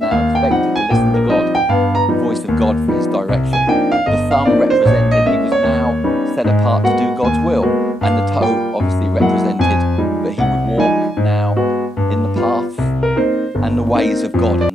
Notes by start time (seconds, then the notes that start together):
0.11 D#2 F5
0.35 G5
0.50 F3 G3 C4 D#4 F#5
0.76 G#5
0.90 A#1 A#2 G5
1.14 A#4
1.29 F3 G3 C4 D#4 D#5
1.55 G5
1.69 G2 B3 F5
1.95 A#5
2.08 F3 G3 B3 D#4
2.48 D#2
2.88 F3 G3 B3 D#4
3.29 C2
3.53 G#5
3.67 F3 A#3 C4 D4 D#4 G5
3.92 F5
4.06 G1 D#5
4.31 F5
4.45 F3 A#3 C4 D4 D#4 D5
4.70 C5
4.83 A#1 C5
4.87 C#5
5.11 D#5
5.25 G#3 A#3 C#4 E5
5.52 C#5
5.64 D#2
6.03 G3 B3 C#4 D#4
6.44 G#2 G#3
6.84 G#3 A#3 B3 F#4 F#5
7.22 D#2 G#5
7.62 G#3 A#3 B3 F#4
8.01 G2 F5
8.40 G3 A#3 F4 G5
8.80 F#2
9.20 F#3 G#3 A#3 E4 F#5
9.59 F2 G#5
9.98 F3 G3 G#3 D#4
10.38 C2 F#5
10.77 F3 G3 G#3 D#4 G#5
11.17 G#2
11.56 G#3 B3 F#4
11.97 G2
12.36 G3 B3 F4
12.78 C2
13.03 A#4
13.16 A#3 C4 D#4 C5
13.55 G1
13.94 A#3 C4 D#4
14.34 F2 F3
14.61 D5